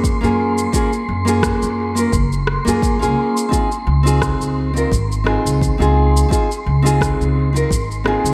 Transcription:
Already playing: A#3 C#4 F4 G#4 C6
0.04 kick, shaker
0.21 F#2 A#3 C#4 F4 G#4, shaker
0.58 shaker
0.72 A#3 C#4 F4 G#4, kick, shaker
0.93 shaker
1.09 F#2
1.25 A#3 C#4 F4 G#4, shaker
1.43 kick, cross-stick, shaker
1.62 F#2, shaker
1.95 A#3 C#4 F4 A#4, shaker
2.12 F#1, kick, shaker
2.32 shaker
2.47 cross-stick
2.65 F#2 A#3 C#4 F4 G#4, shaker
2.82 kick, shaker
2.99 C#2 A#3 C#4 F4 G#4, shaker
3.37 shaker
3.49 C4 D#4 F4 G#4, kick
3.53 shaker
3.72 shaker
3.87 C#2
4.03 C4 D#4 F4 G#4, shaker
4.22 kick, cross-stick, shaker
4.41 C#2, shaker
4.74 C4 D#4 F4 A#4, shaker
4.92 G#1, kick, shaker
5.12 shaker
5.24 C4 D#4 F4 G#4, cross-stick
5.45 C#2, shaker
5.61 kick, shaker
5.78 C#2 C4 D#4 F4 G#4, shaker
6.17 shaker
6.29 C4 D#4 F4 G#4, kick
6.33 shaker
6.51 shaker
6.66 C#2
6.82 C4 D#4 F4 G#4, shaker
7.01 kick, cross-stick, shaker
7.20 C#2, shaker
7.53 C4 D#4 F4 A#4, shaker
7.71 G#1, kick, shaker
7.91 shaker
8.04 C4 D#4 F4 G#4, cross-stick
8.24 C#2, shaker

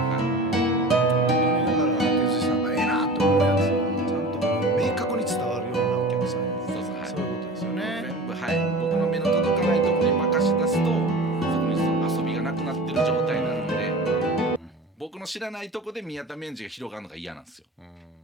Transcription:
Already playing: C3 E5
0.18 A#3 E4
0.53 A#3 E4 F#5
0.90 B2 D#5
1.28 B3 D#4 G5
1.67 B3 D#4
2.00 B3 D#4 F#5
2.41 B3 D#4
2.77 B3 D#4 A5
3.20 G2 B4
3.40 D5
3.57 B3 E4 E5
3.97 B3 E4
4.41 A2 D5
4.62 B4
4.83 F#3 F#4 C5
5.30 F#3 F#4
5.74 B2 B4
6.21 F#3 D#4
6.68 F#3 D#4
7.16 F#3 D#4
7.61 F#3 D#4
8.10 F#3 D#4
8.48 E3 B4 E5
8.91 G3
9.25 B3 B4 D5
9.44 G4 B4
9.62 G3 A4 C5
9.83 F#4 A4
10.01 B3 G4 B4
10.38 G3
10.72 E3 F#4 A4
11.08 A3
11.42 C4 D4 F#4
11.77 A3 C4 E4
12.19 C4
12.57 A3
12.96 D#3 B4 D#5
13.34 A3
13.69 B3 A4 C5
14.05 A3 F#4 B4
14.21 E4 G4
14.38 B3 F#4 A4

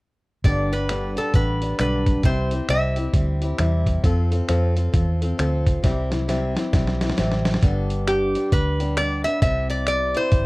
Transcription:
0.44 G1 G2 D3 G3 B3 D4 G4 D5, kick, closed hi-hat
0.72 G3 B3 D4 G4 B4, closed hi-hat
0.89 G2 D3 G3 B3 D4 G4, finger snap, closed hi-hat
1.16 G3 B3 D4 G4 A4, closed hi-hat
1.33 A1 G3 B3 D4 G4 B4, kick, closed hi-hat
1.62 G3 B3 D4 G4, closed hi-hat
1.79 B1 G2 D3 G3 B3 D4 G4 B4, finger snap, closed hi-hat
2.06 kick, closed hi-hat
2.23 C2 C3 G3 C4 E4 G4 C5, kick, closed hi-hat
2.51 C4 E4 G4, closed hi-hat
2.69 C2 C3 G3 C4 E4 G4 E5, finger snap, closed hi-hat
2.96 C4 E4 G4, closed hi-hat
3.13 D2 G3 C4 E4 G4, kick, closed hi-hat
3.42 C4 E4 G4, closed hi-hat
3.58 E2 C3 G3 C4 E4 G4, finger snap, closed hi-hat
3.87 kick, closed hi-hat
4.04 F2 F3 C4 F4 A4, kick, closed hi-hat
4.31 C4 F4 A4, closed hi-hat
4.48 F2 F3 C4 F4 A4, finger snap, closed hi-hat
4.75 C4 F4 A4, closed hi-hat
4.93 E2 F3 C4 F4 A4, kick, closed hi-hat
5.21 C4 F4 A4, closed hi-hat
5.38 D2 F3 C4 F4 A4, finger snap, closed hi-hat
5.67 kick, closed hi-hat
5.83 C2 C3 G3 C4 E4 G4, kick, snare, closed hi-hat
6.11 C4 E4 G4, snare, closed hi-hat
6.28 C3 G3 C4 E4 G4, snare, closed hi-hat
6.55 C4 E4 G4, snare, closed hi-hat
6.73 B1 G3 C4 E4 G4, kick, snare, closed hi-hat
6.87 snare
7.00 C4 E4 G4, snare, closed hi-hat
7.10 snare
7.18 A1 C3 G3 C4 E4 G4, snare, closed hi-hat
7.32 snare
7.45 snare, closed hi-hat
7.54 snare
7.63 G1 G2 D3 G3 B3 D4 G4, kick, closed hi-hat
7.90 closed hi-hat
8.07 G4, finger snap, closed hi-hat
8.35 G3 B3 D4 G4, closed hi-hat
8.52 D2 B4, kick, closed hi-hat
8.80 G3 B3 D4 G4, closed hi-hat
8.97 G3 B3 D4 G4 D5, finger snap, closed hi-hat
9.24 G3 B3 D4 G4 E5, closed hi-hat
9.42 C2 C3 G3 C4 E4 G4 E5, kick, closed hi-hat
9.70 D5, closed hi-hat
9.87 D5, finger snap, closed hi-hat
10.14 C4 E4 G4 C5, closed hi-hat
10.32 G1, kick, closed hi-hat

